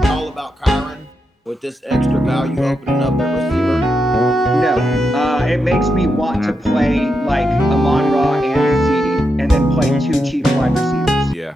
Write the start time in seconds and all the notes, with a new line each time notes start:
0.02 G#1 G#3 C4 E4 G#4, kick, snare
0.66 G#1 G#3 C4 E4 G#4, kick, snare
1.91 C#2 E3 B3 C#4 D#4 G#4
2.25 C#3
2.41 muted fretless electric bass stroke
2.57 C#3
2.72 muted fretless electric bass stroke
2.87 C#3 E3 B3 C#4 D#4 G#4
3.04 C#2
3.19 D#4
3.36 muted fretless electric bass stroke
3.49 F#2 E4
3.82 B1 F#3 B3 C#4 D4 F#4 A4
4.14 B2
4.30 muted fretless electric bass stroke
4.46 B2
4.60 muted fretless electric bass stroke
4.76 B2 F#3 B3 C#4 D4 G#4 B4
4.93 B1
5.24 muted fretless electric bass stroke
5.39 B1
5.71 G#1 F#3 A#3 B3 D#4 G#4
6.04 G#2
6.19 muted fretless electric bass stroke
6.34 G#2
6.50 muted fretless electric bass stroke
6.65 G#2 F#3 A#3 B3 D#4 A#4
6.81 G#1
6.97 D#4
7.13 muted fretless electric bass stroke
7.29 G#1 F4
7.59 D2 F3 C4 D4 E4 G4 A4
7.92 D3
8.09 muted fretless electric bass stroke
8.23 D3
8.40 muted fretless electric bass stroke
8.54 D3 F3 C4 D4 E4 A4 B4
8.71 D2
9.03 muted fretless electric bass stroke
9.18 D2
9.49 C#2 E3 B3 C#4 D#4 G#4, kick, closed hi-hat
9.82 C#3, closed hi-hat
9.98 muted fretless electric bass stroke
10.13 C#3, closed hi-hat
10.29 muted fretless electric bass stroke
10.44 C#3 E3 B3 C#4 D#4 F#4, snare, closed hi-hat
10.60 C#2
10.75 F#4, closed hi-hat
10.92 muted fretless electric bass stroke
11.07 C#2 G#4, closed hi-hat